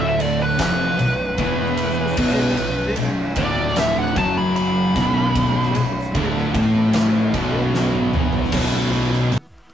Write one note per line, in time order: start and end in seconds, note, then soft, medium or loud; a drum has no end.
0.00 0.55 D1 loud
0.00 0.58 D2 medium
0.00 0.58 D3 loud
0.00 0.19 E5 medium
0.20 0.40 D5 medium
0.20 ride medium
0.42 0.59 B4 medium
0.58 0.96 F1 loud
0.58 0.97 F2 loud
0.58 0.98 F3 loud
0.58 2.94 B4 loud
0.58 kick loud
0.58 snare loud
0.58 ride loud
0.98 1.36 B0 medium
0.98 1.30 B1 medium
0.98 ride medium
1.38 2.14 E1 loud
1.38 2.16 E2 medium
1.38 2.17 E3 loud
1.38 kick loud
1.38 ride loud
1.77 ride medium
2.17 2.55 B0 medium
2.17 2.56 B1 loud
2.17 2.56 B2 loud
2.17 kick loud
2.17 crash loud
2.57 2.95 B0 medium
2.57 2.89 B1 medium
2.57 ride medium
2.96 3.34 B0 medium
2.96 3.29 B1 medium
2.96 ride loud
3.36 4.12 D1 loud
3.36 4.15 D2 loud
3.36 4.16 D3 loud
3.36 3.76 D5 loud
3.36 kick loud
3.36 ride medium
3.76 3.97 E5 loud
3.76 snare loud
3.76 ride loud
3.98 4.17 F#5 medium
4.16 4.92 F#1 loud
4.16 4.94 F#2 medium
4.16 4.95 F#3 loud
4.16 4.36 A5 medium
4.16 kick loud
4.16 ride medium
4.38 4.55 B5 medium
4.56 6.90 B5 loud
4.56 ride loud
4.96 5.71 B0 medium
4.96 5.74 B1 medium
4.96 5.74 B2 loud
4.96 kick loud
4.96 snare soft
4.96 ride medium
5.36 kick loud
5.36 ride loud
5.75 6.12 B0 medium
5.75 6.07 B1 medium
5.75 ride medium
6.15 6.52 D1 loud
6.15 6.53 D2 medium
6.15 6.54 D3 loud
6.15 kick loud
6.15 ride loud
6.54 7.30 A1 medium
6.54 7.32 A2 medium
6.54 7.33 A3 medium
6.54 kick loud
6.54 ride medium
6.93 snare loud
6.93 ride loud
7.34 8.09 B0 loud
7.34 8.12 B1 medium
7.34 8.13 B2 loud
7.34 kick loud
7.34 ride medium
7.74 snare medium
7.94 high tom medium
8.13 8.50 E1 loud
8.13 8.52 E2 medium
8.13 8.52 E3 medium
8.13 mid tom medium
8.33 floor tom medium
8.52 9.28 B0 medium
8.52 9.31 B1 medium
8.52 9.31 B2 loud
8.52 kick loud
8.52 crash loud
8.93 crash medium
9.13 snare soft
9.32 9.38 B0 medium
9.32 9.38 B1 medium
9.32 crash medium